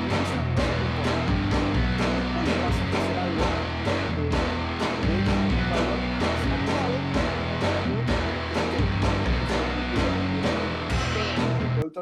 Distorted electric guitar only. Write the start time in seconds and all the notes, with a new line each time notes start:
Already playing: E3
0.10 F#2 C#3 F#3
0.34 E2 B2
0.57 E2 B2 E3
1.27 G2 D3 G3
1.72 B2 F#3 B3
2.44 E2 B2 E3
2.67 F#2 C#3 F#3
3.37 E2 B2 E3
3.85 F#2 C#3 F#3
4.09 E2 B2
4.31 E2 B2 E3
5.03 G2 D3 G3
5.49 B2 F#3 B3
6.21 E2 B2 E3
6.44 F#2 C#3 F#3
7.14 E2 B2 E3
7.63 F#2 C#3 F#3
7.85 E2 B2
8.07 E2 B2 E3
8.78 G2 D3 G3
9.24 B2 F#3 B3
9.95 F#2 C#3 F#3
10.43 E2 B2 E3
10.89 E2 B2 E3
11.38 E2 B2
11.60 E2 B2